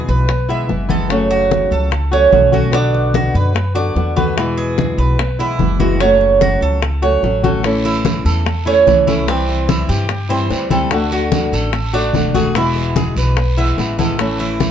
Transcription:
Already playing: nylon-string guitar B2 E3 G#3 B3 E4
0.08 upright bass B1, cuban tres B4, high conga
0.28 muted nylon-string guitar stroke, high bongo, high conga
0.49 nylon-string guitar E3 G#3 B3 E4, cuban tres E5, high bongo, high conga
0.69 upright bass F#1, nylon-string guitar E3 G#3 B3 E4, high bongo, low bongo, high conga
0.89 nylon-string guitar E3 G#3 B3 E4, cuban tres A4, high bongo, high conga
1.09 nylon-string guitar C#3 F#3 A3 C#4 F#4, high bongo, high conga
1.31 cuban tres F#4, high bongo, high conga
1.51 high bongo, high conga
1.71 upright bass C#2, cuban tres A4, high conga
1.91 muted nylon-string guitar stroke, high bongo, high conga
2.11 nylon-string guitar F#3 A3 C#4 F#4, cuban tres C#4, high bongo, high conga
2.31 upright bass B1, nylon-string guitar F#3 A3 C#4 F#4, high bongo, low bongo, high conga
2.52 nylon-string guitar F#3 A3 C#4 F#4, cuban tres F#4, high bongo, high conga
2.71 nylon-string guitar B2 D3 B3 D4 F#4, cuban tres D4, high bongo, high conga
2.94 high bongo, high conga
3.14 cuban tres F#4, high bongo, high conga
3.34 upright bass F#2, cuban tres B4, high conga
3.54 muted nylon-string guitar stroke, high bongo, high conga
3.75 nylon-string guitar D3 B3 D4 F#4, cuban tres D5, high bongo, high conga
3.96 upright bass E2, nylon-string guitar D3 B3 D4 F#4, high bongo, low bongo, high conga
4.16 nylon-string guitar D3 B3 D4 F#4, cuban tres B4, high bongo, high conga
4.37 nylon-string guitar B2 E3 G#3 B3 E4, high bongo, high conga
4.58 cuban tres G#4, high bongo, high conga
4.78 high bongo, high conga
4.98 upright bass B1, cuban tres B4, high conga
5.19 muted nylon-string guitar stroke, high bongo, high conga
5.39 nylon-string guitar E3 G#3 B3 E4, cuban tres E4, high bongo, high conga
5.59 upright bass F#1, nylon-string guitar E3 G#3 B3 E4, high bongo, low bongo, high conga
5.80 nylon-string guitar E3 G#3 B3 E4, cuban tres F#4, high bongo, high conga
6.00 nylon-string guitar C#3 F#3 A3 C#4 F#4, cuban tres C#4, high bongo, high conga
6.21 high bongo, high conga
6.41 cuban tres F#4, high bongo, high conga
6.61 upright bass C#2, cuban tres A4, high conga
6.82 muted nylon-string guitar stroke, high bongo, high conga
7.02 nylon-string guitar F#3 A3 C#4 F#4, cuban tres C#5, high bongo, high conga
7.22 upright bass A1, nylon-string guitar F#3 A3 C#4 F#4, high bongo, low bongo, high conga
7.44 nylon-string guitar F#3 A3 C#4 F#4, cuban tres A4, high bongo, high conga
7.63 nylon-string guitar E3 A3 C#4 E4, high bongo, high conga, long guiro
7.85 cuban tres E4, high bongo, high conga
8.05 high bongo, high conga, short guiro
8.25 upright bass E2, cuban tres A4, high conga, short guiro
8.46 muted nylon-string guitar stroke, high bongo, high conga, long guiro
8.66 nylon-string guitar A3 C#4 E4, cuban tres C#4, high bongo, high conga
8.86 upright bass C2, nylon-string guitar E3 A3 C#4 E4, high bongo, low bongo, high conga, short guiro
9.07 nylon-string guitar A3 C#4 E4, cuban tres E4, high bongo, high conga, short guiro
9.27 nylon-string guitar C3 E3 G3 C4 E4, cuban tres C4, high bongo, high conga, long guiro
9.49 high bongo, high conga
9.69 cuban tres E4, high bongo, high conga, short guiro
9.89 upright bass G2, cuban tres G4, high conga, short guiro
10.09 muted nylon-string guitar stroke, high bongo, high conga, long guiro
10.29 nylon-string guitar E3 G3 C4 E4, cuban tres C5, high bongo, high conga
10.50 upright bass D2, nylon-string guitar E3 G3 C4 E4, high bongo, low bongo, high conga, short guiro
10.70 nylon-string guitar E3 G3 C4 E4, cuban tres A4, high bongo, high conga, short guiro
10.91 nylon-string guitar D3 A3 D4 F#4, high bongo, high conga, long guiro
11.12 cuban tres F#4, high bongo, high conga
11.32 high bongo, high conga, short guiro
11.52 upright bass A1, cuban tres A4, high conga, short guiro
11.73 muted nylon-string guitar stroke, high bongo, high conga, long guiro
11.93 nylon-string guitar A3 D4 F#4, cuban tres D4, high bongo, high conga
12.13 upright bass E1, nylon-string guitar D3 A3 D4 F#4, high bongo, low bongo, high conga, short guiro
12.34 nylon-string guitar A3 D4 F#4, cuban tres G#4, high bongo, high conga, short guiro
12.55 nylon-string guitar B2 E3 G#3 B3 E4, cuban tres E4, high bongo, high conga, long guiro
12.76 high bongo, high conga
12.96 cuban tres G#4, high bongo, high conga, short guiro
13.16 upright bass B1, cuban tres B4, high conga, short guiro
13.37 muted nylon-string guitar stroke, high bongo, high conga, long guiro
13.57 nylon-string guitar E3 G#3 B3 E4, cuban tres E5, high bongo, high conga
13.77 upright bass A1, nylon-string guitar E3 G#3 B3 E4, high bongo, low bongo, high conga, short guiro
13.99 nylon-string guitar E3 G#3 B3 E4, cuban tres A4, high bongo, high conga, short guiro
14.18 nylon-string guitar E3 A3 C#4 E4, high bongo, high conga, long guiro
14.40 cuban tres E4, high bongo, high conga
14.60 high bongo, high conga, short guiro

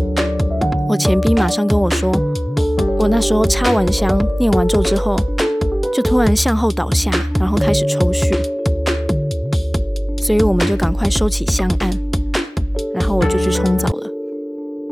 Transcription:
Already playing: 808-style bass D2, harp F#3 D4 A4, grand piano A4
0.17 grand piano D5, snare, clap, closed hi-hat
0.40 808-style bass D2, kick, closed hi-hat
0.50 grand piano E5
0.61 808-style bass D3, grand piano F#5, kick, closed hi-hat
0.72 kick
1.05 808-style bass D2, grand piano D5, kick, closed hi-hat
1.27 808-style bass D2, kick, closed hi-hat
1.37 grand piano F#5, snare
1.48 grand piano D5, closed hi-hat
1.70 808-style bass D2, kick, closed hi-hat
1.91 snare, clap, closed hi-hat
2.13 808-style bass D3, grand piano B4, kick, closed hi-hat
2.35 808-style bass C#2, closed hi-hat
2.46 808-style bass D3
2.57 808-style bass D2, grand piano A4, kick, open hi-hat
2.77 808-style bass G1, harp G3 D4 A4, grand piano G4, kick, closed hi-hat
3.01 closed hi-hat
3.12 grand piano A4
3.22 grand piano G4, closed hi-hat
3.44 808-style bass G1, kick, closed hi-hat
3.65 808-style bass G2, grand piano B4, snare, clap, closed hi-hat
3.77 808-style bass G1
3.87 808-style bass G1, kick, closed hi-hat
3.98 grand piano C#5
4.09 808-style bass G1, grand piano D5, kick, closed hi-hat
4.20 kick
4.53 808-style bass G1, grand piano A4, kick, closed hi-hat
4.74 808-style bass G1, kick, closed hi-hat
4.85 grand piano C#5, snare
4.96 grand piano B4, closed hi-hat
5.18 808-style bass G1, kick, closed hi-hat
5.39 grand piano A4, snare, clap, closed hi-hat
5.61 808-style bass G1, kick, closed hi-hat
5.72 grand piano G4
5.83 grand piano B4, closed hi-hat
6.05 808-style bass G1, grand piano A4, kick, open hi-hat
6.27 808-style bass D2, kick, closed hi-hat
6.48 closed hi-hat
6.70 808-style bass C#2, closed hi-hat
6.81 808-style bass D2
6.92 808-style bass D2, kick, closed hi-hat
7.13 snare, clap, closed hi-hat
7.35 808-style bass D2, kick, closed hi-hat
7.57 808-style bass D3, kick, closed hi-hat
7.68 kick
8.00 808-style bass D2, kick, closed hi-hat
8.22 808-style bass D2, kick, closed hi-hat
8.33 snare
8.44 closed hi-hat
8.66 808-style bass D2, kick, closed hi-hat
8.87 snare, clap, closed hi-hat
9.09 808-style bass D3, kick, closed hi-hat
9.31 808-style bass C#2, closed hi-hat
9.42 808-style bass D3
9.53 808-style bass D2, kick, open hi-hat
9.74 808-style bass G1, kick, closed hi-hat
9.96 closed hi-hat
10.18 closed hi-hat
10.39 808-style bass G1, kick, closed hi-hat
10.61 808-style bass G2, snare, clap, closed hi-hat
10.72 808-style bass G1
10.83 808-style bass G1, kick, closed hi-hat
11.05 808-style bass G1, kick, closed hi-hat
11.16 kick
11.48 808-style bass G1, kick, closed hi-hat
11.59 cross-stick
11.70 808-style bass G1, kick, closed hi-hat
11.81 snare
11.92 closed hi-hat
12.13 808-style bass G1, kick, closed hi-hat
12.35 snare, clap, closed hi-hat
12.57 808-style bass G1, kick, closed hi-hat
12.79 closed hi-hat
13.00 808-style bass G1, kick, open hi-hat
13.21 808-style bass D2, analog synth pad D3 D4 F#4, harp F#3 D4 A4, grand piano A4, kick, closed hi-hat
13.44 closed hi-hat
13.55 grand piano B4
13.65 808-style bass C#2, grand piano A4, closed hi-hat
13.77 808-style bass D2
13.87 808-style bass D2, kick, closed hi-hat

